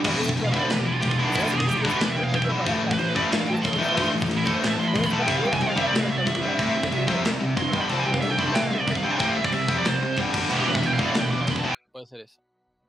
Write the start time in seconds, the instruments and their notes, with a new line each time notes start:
0.04 picked electric bass E1, distorted electric guitar E2 B2 E3, kick, crash
0.19 picked electric bass E1, distorted electric guitar E2 B2
0.29 kick
0.36 picked electric bass E1, distorted electric guitar E2 B2, crash
0.45 lead electric guitar F5
0.51 picked electric bass E1, distorted electric guitar E2 B2 E3, lead electric guitar E5, kick
0.59 lead electric guitar D5
0.64 lead electric guitar C5
0.69 picked electric bass D2, distorted electric guitar E2 B2, lead electric guitar B4, snare, crash
0.80 lead electric guitar G4
0.85 picked electric bass E1, distorted electric guitar E2 B2, lead electric guitar E4
0.93 lead electric guitar F4
1.00 picked electric bass E1, distorted electric guitar E2 B2, lead electric guitar G4, kick, crash
1.09 lead electric guitar F4, kick
1.19 picked electric bass B1, distorted electric guitar E2 B2 E3, lead electric guitar E4
1.24 lead electric guitar D4
1.34 picked electric bass D2, distorted electric guitar E2 B2 E3, lead electric guitar E4, kick, crash
1.44 lead electric guitar F4
1.52 picked electric bass E1, distorted electric guitar E2 B2, lead electric guitar G4
1.58 lead electric guitar G#4, kick
1.68 picked electric bass E1, distorted electric guitar E2 B2, lead electric guitar G4, crash
1.76 lead electric guitar F4
1.83 picked electric bass A1, distorted electric guitar E2 B2 E3, lead electric guitar D4, kick
1.92 lead electric guitar F4
1.98 picked electric bass E1, distorted electric guitar E2 B2, lead electric guitar G4, snare, crash
2.05 lead electric guitar B4
2.10 lead electric guitar E5
2.16 distorted electric guitar E2 B2, picked electric bass E2, lead electric guitar G5
2.24 lead electric guitar F5
2.32 picked electric bass B1, distorted electric guitar E2 B2, lead electric guitar G5, kick, crash
2.42 lead electric guitar E5, kick
2.49 picked electric bass B1, distorted electric guitar E2 B2 E3
2.64 picked electric bass A1, distorted electric guitar A2 E3 A3, kick, crash
2.81 picked electric bass A1, distorted electric guitar A2 E3
2.91 lead electric guitar B4, kick
2.98 picked electric bass A1, distorted electric guitar A2 E3, lead electric guitar C5, crash
3.08 lead electric guitar B4
3.15 picked electric bass A1, distorted electric guitar A2 E3 A3, lead electric guitar D5, kick
3.25 lead electric guitar F5
3.32 picked electric bass G2, distorted electric guitar A2 E3, lead electric guitar E5, snare, crash
3.38 lead electric guitar F5
3.46 picked electric bass A1, distorted electric guitar A2 E3, lead electric guitar G5
3.54 lead electric guitar A5
3.62 picked electric bass A1, distorted electric guitar A2 E3, lead electric guitar C6, kick, crash
3.73 kick
3.77 picked electric bass E2, distorted electric guitar A2 E3 A3
3.95 picked electric bass G2, distorted electric guitar A2 E3 A3, kick, crash
4.12 picked electric bass A1, distorted electric guitar A2 E3
4.22 kick
4.28 picked electric bass A1, distorted electric guitar A2 E3, crash
4.37 lead electric guitar E4
4.44 picked electric bass D2, distorted electric guitar A2 E3 A3, lead electric guitar A4, kick
4.54 lead electric guitar C5
4.61 picked electric bass A1, distorted electric guitar A2 E3, lead electric guitar C5, snare, crash
4.67 lead electric guitar E5
4.73 lead electric guitar A5
4.78 distorted electric guitar A2 E3, picked electric bass A2, lead electric guitar C6
4.88 lead electric guitar B5
4.94 picked electric bass E2, distorted electric guitar A2 E3, lead electric guitar C6, kick, crash
5.04 lead electric guitar B5, kick
5.10 picked electric bass B1, distorted electric guitar A2 E3 A3, lead electric guitar A5
5.22 distorted electric guitar C3 C4, lead electric guitar G5
5.26 picked electric bass C2, distorted electric guitar G3, lead electric guitar E5, kick, crash
5.38 lead electric guitar F5
5.43 picked electric bass C2, distorted electric guitar C3 G3, lead electric guitar G5
5.53 lead electric guitar G#5, kick
5.60 picked electric bass C2, distorted electric guitar C3 G3, lead electric guitar G5, crash
5.69 lead electric guitar F5
5.75 picked electric bass C2, distorted electric guitar C3 G3 C4, lead electric guitar E5, kick
5.87 lead electric guitar D5
5.93 picked electric bass A2, distorted electric guitar C3 G3, lead electric guitar E5, snare, crash
6.01 lead electric guitar F5
6.08 picked electric bass C2, distorted electric guitar C3 G3, lead electric guitar E5
6.18 lead electric guitar D5
6.25 picked electric bass C2, distorted electric guitar C3 G3, lead electric guitar E5, kick, crash
6.35 kick
6.42 picked electric bass G2, distorted electric guitar C3 G3 C4
6.59 picked electric bass A2, distorted electric guitar C3 G3 C4, kick, crash
6.75 picked electric bass C2, distorted electric guitar C3 G3
6.83 kick
6.91 picked electric bass C2, distorted electric guitar C3 G3, crash
7.07 picked electric bass F2, distorted electric guitar C3 G3 C4, kick
7.23 picked electric bass C2, distorted electric guitar C3 G3, snare, crash
7.40 distorted electric guitar C3 G3, picked electric bass C3
7.56 picked electric bass G2, distorted electric guitar C3 G3, lead electric guitar C6, kick, crash
7.72 picked electric bass G1, distorted electric guitar G2 D3 G3, kick
7.81 lead electric guitar B5
7.89 picked electric bass C2, distorted electric guitar C3 G3 C4, lead electric guitar A5, crash
8.00 lead electric guitar G#5
8.06 picked electric bass C2, distorted electric guitar C3 G3, lead electric guitar G5
8.14 lead electric guitar F5, kick
8.21 picked electric bass C2, distorted electric guitar C3 G3, lead electric guitar E5, crash
8.30 lead electric guitar G5
8.38 picked electric bass C2, distorted electric guitar C3 G3 C4, lead electric guitar B5, kick
8.47 lead electric guitar A5
8.54 picked electric bass A2, distorted electric guitar C3 G3, lead electric guitar G5, snare, crash
8.63 lead electric guitar F5
8.70 picked electric bass C2, distorted electric guitar C3 G3, lead electric guitar E5
8.80 lead electric guitar D5
8.87 picked electric bass C2, distorted electric guitar C3 G3, lead electric guitar E5, kick, crash
8.95 lead electric guitar F5, kick
9.03 picked electric bass G2, distorted electric guitar C3 G3 C4, lead electric guitar G5
9.11 lead electric guitar G#5
9.17 picked electric bass A2, distorted electric guitar C3 G3 C4, lead electric guitar G5, kick, crash
9.29 lead electric guitar F5
9.36 picked electric bass C2, distorted electric guitar C3 G3, lead electric guitar E5
9.44 lead electric guitar D5, kick
9.52 picked electric bass C2, distorted electric guitar C3 G3, lead electric guitar E5, crash
9.68 picked electric bass F2, distorted electric guitar C3 G3 C4, kick
9.78 lead electric guitar D5
9.85 picked electric bass C2, distorted electric guitar C3 G3, lead electric guitar C5, snare, crash
10.02 picked electric bass C3, distorted electric guitar C3 G3
10.16 picked electric bass G1, distorted electric guitar G2 D3 G3, kick, crash
10.33 picked electric bass G1, distorted electric guitar G2 D3 G3, kick, crash
10.49 picked electric bass E1, distorted electric guitar E2 B2 E3, crash
10.54 distorted electric guitar E3
10.60 lead electric guitar G4
10.66 picked electric bass E1, distorted electric guitar E2 B2, lead electric guitar B4
10.75 lead electric guitar E5, kick
10.81 picked electric bass E1, distorted electric guitar E2 B2, crash
10.86 lead electric guitar G5
10.94 lead electric guitar F5
10.98 picked electric bass E1, distorted electric guitar E2 B2 E3, kick
11.02 distorted electric guitar E2 B2, lead electric guitar D5
11.10 lead electric guitar F5
11.15 picked electric bass D2, distorted electric guitar E2 B2, lead electric guitar G5, snare, crash
11.25 lead electric guitar B5
11.31 picked electric bass E1, distorted electric guitar E2 B2, lead electric guitar D6
11.41 lead electric guitar C6
11.47 picked electric bass E1, distorted electric guitar E2 B2, lead electric guitar B5, kick, crash
11.56 lead electric guitar A5, kick
11.63 picked electric bass B1, distorted electric guitar E2 B2 E3
11.69 lead electric guitar G5